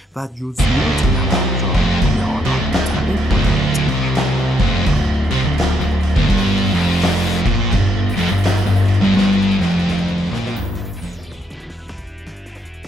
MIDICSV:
0, 0, Header, 1, 4, 480
1, 0, Start_track
1, 0, Key_signature, -1, "minor"
1, 0, Tempo, 712589
1, 399, Time_signature, 4, 2, 24, 8
1, 8606, End_track
2, 0, Start_track
2, 0, Title_t, "Distorted electric guitar"
2, 0, Program_c, 0, 30
2, 397, Note_on_c, 0, 38, 95
2, 686, Note_off_c, 0, 38, 0
2, 698, Note_on_c, 0, 48, 90
2, 1168, Note_off_c, 0, 48, 0
2, 1177, Note_on_c, 0, 41, 102
2, 1354, Note_off_c, 0, 41, 0
2, 1362, Note_on_c, 0, 38, 80
2, 1598, Note_off_c, 0, 38, 0
2, 1657, Note_on_c, 0, 48, 110
2, 1742, Note_off_c, 0, 48, 0
2, 1744, Note_on_c, 0, 38, 69
2, 1927, Note_off_c, 0, 38, 0
2, 1979, Note_on_c, 0, 38, 77
2, 2187, Note_off_c, 0, 38, 0
2, 2225, Note_on_c, 0, 38, 105
2, 2305, Note_off_c, 0, 38, 0
2, 2313, Note_on_c, 0, 38, 103
2, 2605, Note_off_c, 0, 38, 0
2, 2609, Note_on_c, 0, 48, 94
2, 3085, Note_off_c, 0, 48, 0
2, 3093, Note_on_c, 0, 41, 106
2, 3270, Note_off_c, 0, 41, 0
2, 3273, Note_on_c, 0, 38, 80
2, 3515, Note_off_c, 0, 38, 0
2, 3574, Note_on_c, 0, 48, 108
2, 3662, Note_off_c, 0, 48, 0
2, 3664, Note_on_c, 0, 38, 78
2, 3849, Note_off_c, 0, 38, 0
2, 3907, Note_on_c, 0, 38, 77
2, 4113, Note_off_c, 0, 38, 0
2, 4146, Note_on_c, 0, 38, 103
2, 4232, Note_off_c, 0, 38, 0
2, 4234, Note_on_c, 0, 43, 100
2, 4528, Note_off_c, 0, 43, 0
2, 4531, Note_on_c, 0, 41, 86
2, 5009, Note_off_c, 0, 41, 0
2, 5016, Note_on_c, 0, 46, 105
2, 5197, Note_off_c, 0, 46, 0
2, 5201, Note_on_c, 0, 43, 73
2, 5442, Note_off_c, 0, 43, 0
2, 5499, Note_on_c, 0, 41, 115
2, 5588, Note_off_c, 0, 41, 0
2, 5595, Note_on_c, 0, 43, 73
2, 5776, Note_off_c, 0, 43, 0
2, 5836, Note_on_c, 0, 43, 78
2, 6040, Note_off_c, 0, 43, 0
2, 6082, Note_on_c, 0, 43, 102
2, 6165, Note_off_c, 0, 43, 0
2, 6173, Note_on_c, 0, 43, 96
2, 6459, Note_off_c, 0, 43, 0
2, 6467, Note_on_c, 0, 41, 104
2, 6937, Note_off_c, 0, 41, 0
2, 6947, Note_on_c, 0, 46, 104
2, 7123, Note_off_c, 0, 46, 0
2, 7126, Note_on_c, 0, 43, 75
2, 7364, Note_off_c, 0, 43, 0
2, 7425, Note_on_c, 0, 41, 115
2, 7510, Note_off_c, 0, 41, 0
2, 7517, Note_on_c, 0, 43, 77
2, 7607, Note_off_c, 0, 43, 0
2, 7607, Note_on_c, 0, 49, 105
2, 7894, Note_off_c, 0, 49, 0
2, 7905, Note_on_c, 0, 43, 103
2, 8081, Note_off_c, 0, 43, 0
2, 8606, End_track
3, 0, Start_track
3, 0, Title_t, "Picked electric bass"
3, 0, Program_c, 1, 34
3, 400, Note_on_c, 1, 26, 79
3, 675, Note_off_c, 1, 26, 0
3, 695, Note_on_c, 1, 36, 100
3, 1148, Note_off_c, 1, 36, 0
3, 1174, Note_on_c, 1, 29, 97
3, 1345, Note_off_c, 1, 29, 0
3, 1356, Note_on_c, 1, 26, 85
3, 1634, Note_off_c, 1, 26, 0
3, 1656, Note_on_c, 1, 36, 88
3, 1741, Note_off_c, 1, 36, 0
3, 1744, Note_on_c, 1, 26, 82
3, 1969, Note_off_c, 1, 26, 0
3, 1982, Note_on_c, 1, 26, 75
3, 2208, Note_off_c, 1, 26, 0
3, 2226, Note_on_c, 1, 26, 92
3, 2312, Note_off_c, 1, 26, 0
3, 2319, Note_on_c, 1, 26, 92
3, 2596, Note_off_c, 1, 26, 0
3, 2605, Note_on_c, 1, 36, 86
3, 3065, Note_off_c, 1, 36, 0
3, 3095, Note_on_c, 1, 29, 100
3, 3267, Note_off_c, 1, 29, 0
3, 3279, Note_on_c, 1, 26, 88
3, 3557, Note_off_c, 1, 26, 0
3, 3570, Note_on_c, 1, 36, 88
3, 3660, Note_off_c, 1, 36, 0
3, 3664, Note_on_c, 1, 26, 91
3, 3891, Note_off_c, 1, 26, 0
3, 3904, Note_on_c, 1, 26, 85
3, 4131, Note_off_c, 1, 26, 0
3, 4151, Note_on_c, 1, 26, 97
3, 4237, Note_off_c, 1, 26, 0
3, 4241, Note_on_c, 1, 31, 84
3, 4519, Note_off_c, 1, 31, 0
3, 4532, Note_on_c, 1, 29, 93
3, 4991, Note_off_c, 1, 29, 0
3, 5021, Note_on_c, 1, 34, 88
3, 5192, Note_off_c, 1, 34, 0
3, 5202, Note_on_c, 1, 31, 83
3, 5481, Note_off_c, 1, 31, 0
3, 5493, Note_on_c, 1, 29, 82
3, 5583, Note_off_c, 1, 29, 0
3, 5586, Note_on_c, 1, 31, 86
3, 5814, Note_off_c, 1, 31, 0
3, 5828, Note_on_c, 1, 31, 75
3, 6055, Note_off_c, 1, 31, 0
3, 6070, Note_on_c, 1, 31, 102
3, 6156, Note_off_c, 1, 31, 0
3, 6160, Note_on_c, 1, 31, 82
3, 6440, Note_off_c, 1, 31, 0
3, 6465, Note_on_c, 1, 29, 84
3, 6918, Note_off_c, 1, 29, 0
3, 6941, Note_on_c, 1, 34, 98
3, 7112, Note_off_c, 1, 34, 0
3, 7129, Note_on_c, 1, 31, 78
3, 7404, Note_off_c, 1, 31, 0
3, 7425, Note_on_c, 1, 29, 85
3, 7509, Note_off_c, 1, 29, 0
3, 7513, Note_on_c, 1, 31, 86
3, 7599, Note_off_c, 1, 31, 0
3, 7605, Note_on_c, 1, 37, 97
3, 7882, Note_off_c, 1, 37, 0
3, 7905, Note_on_c, 1, 31, 93
3, 8073, Note_off_c, 1, 31, 0
3, 8606, End_track
4, 0, Start_track
4, 0, Title_t, "Drums"
4, 398, Note_on_c, 9, 49, 78
4, 401, Note_on_c, 9, 36, 105
4, 465, Note_off_c, 9, 49, 0
4, 468, Note_off_c, 9, 36, 0
4, 694, Note_on_c, 9, 49, 67
4, 697, Note_on_c, 9, 36, 110
4, 762, Note_off_c, 9, 49, 0
4, 764, Note_off_c, 9, 36, 0
4, 879, Note_on_c, 9, 49, 77
4, 892, Note_on_c, 9, 38, 117
4, 946, Note_off_c, 9, 49, 0
4, 959, Note_off_c, 9, 38, 0
4, 1175, Note_on_c, 9, 49, 56
4, 1176, Note_on_c, 9, 36, 89
4, 1243, Note_off_c, 9, 36, 0
4, 1243, Note_off_c, 9, 49, 0
4, 1359, Note_on_c, 9, 36, 97
4, 1359, Note_on_c, 9, 49, 88
4, 1426, Note_off_c, 9, 36, 0
4, 1426, Note_off_c, 9, 49, 0
4, 1650, Note_on_c, 9, 49, 73
4, 1717, Note_off_c, 9, 49, 0
4, 1835, Note_on_c, 9, 49, 88
4, 1848, Note_on_c, 9, 38, 112
4, 1903, Note_off_c, 9, 49, 0
4, 1916, Note_off_c, 9, 38, 0
4, 2133, Note_on_c, 9, 49, 66
4, 2200, Note_off_c, 9, 49, 0
4, 2228, Note_on_c, 9, 36, 113
4, 2295, Note_off_c, 9, 36, 0
4, 2320, Note_on_c, 9, 36, 106
4, 2320, Note_on_c, 9, 49, 77
4, 2387, Note_off_c, 9, 36, 0
4, 2388, Note_off_c, 9, 49, 0
4, 2616, Note_on_c, 9, 49, 66
4, 2684, Note_off_c, 9, 49, 0
4, 2797, Note_on_c, 9, 49, 85
4, 2809, Note_on_c, 9, 38, 113
4, 2864, Note_off_c, 9, 49, 0
4, 2877, Note_off_c, 9, 38, 0
4, 3095, Note_on_c, 9, 49, 54
4, 3096, Note_on_c, 9, 36, 99
4, 3162, Note_off_c, 9, 49, 0
4, 3164, Note_off_c, 9, 36, 0
4, 3275, Note_on_c, 9, 49, 85
4, 3280, Note_on_c, 9, 36, 89
4, 3343, Note_off_c, 9, 49, 0
4, 3347, Note_off_c, 9, 36, 0
4, 3574, Note_on_c, 9, 49, 63
4, 3642, Note_off_c, 9, 49, 0
4, 3758, Note_on_c, 9, 49, 80
4, 3771, Note_on_c, 9, 38, 100
4, 3825, Note_off_c, 9, 49, 0
4, 3838, Note_off_c, 9, 38, 0
4, 4062, Note_on_c, 9, 49, 58
4, 4130, Note_off_c, 9, 49, 0
4, 4151, Note_on_c, 9, 36, 106
4, 4219, Note_off_c, 9, 36, 0
4, 4243, Note_on_c, 9, 36, 108
4, 4245, Note_on_c, 9, 49, 81
4, 4310, Note_off_c, 9, 36, 0
4, 4312, Note_off_c, 9, 49, 0
4, 4544, Note_on_c, 9, 49, 62
4, 4611, Note_off_c, 9, 49, 0
4, 4726, Note_on_c, 9, 49, 81
4, 4739, Note_on_c, 9, 38, 108
4, 4793, Note_off_c, 9, 49, 0
4, 4806, Note_off_c, 9, 38, 0
4, 5023, Note_on_c, 9, 36, 96
4, 5026, Note_on_c, 9, 49, 61
4, 5090, Note_off_c, 9, 36, 0
4, 5094, Note_off_c, 9, 49, 0
4, 5203, Note_on_c, 9, 49, 84
4, 5206, Note_on_c, 9, 36, 97
4, 5271, Note_off_c, 9, 49, 0
4, 5273, Note_off_c, 9, 36, 0
4, 5506, Note_on_c, 9, 49, 63
4, 5573, Note_off_c, 9, 49, 0
4, 5683, Note_on_c, 9, 49, 80
4, 5696, Note_on_c, 9, 38, 103
4, 5751, Note_off_c, 9, 49, 0
4, 5763, Note_off_c, 9, 38, 0
4, 5982, Note_on_c, 9, 49, 61
4, 6050, Note_off_c, 9, 49, 0
4, 6178, Note_on_c, 9, 38, 69
4, 6245, Note_off_c, 9, 38, 0
4, 6475, Note_on_c, 9, 38, 72
4, 6543, Note_off_c, 9, 38, 0
4, 6661, Note_on_c, 9, 38, 78
4, 6729, Note_off_c, 9, 38, 0
4, 6958, Note_on_c, 9, 38, 82
4, 7026, Note_off_c, 9, 38, 0
4, 7048, Note_on_c, 9, 38, 76
4, 7115, Note_off_c, 9, 38, 0
4, 7127, Note_on_c, 9, 45, 86
4, 7194, Note_off_c, 9, 45, 0
4, 7425, Note_on_c, 9, 36, 91
4, 7493, Note_off_c, 9, 36, 0
4, 7531, Note_on_c, 9, 38, 92
4, 7598, Note_off_c, 9, 38, 0
4, 7609, Note_on_c, 9, 43, 90
4, 7677, Note_off_c, 9, 43, 0
4, 7918, Note_on_c, 9, 38, 100
4, 7986, Note_off_c, 9, 38, 0
4, 8011, Note_on_c, 9, 38, 101
4, 8078, Note_off_c, 9, 38, 0
4, 8606, End_track
0, 0, End_of_file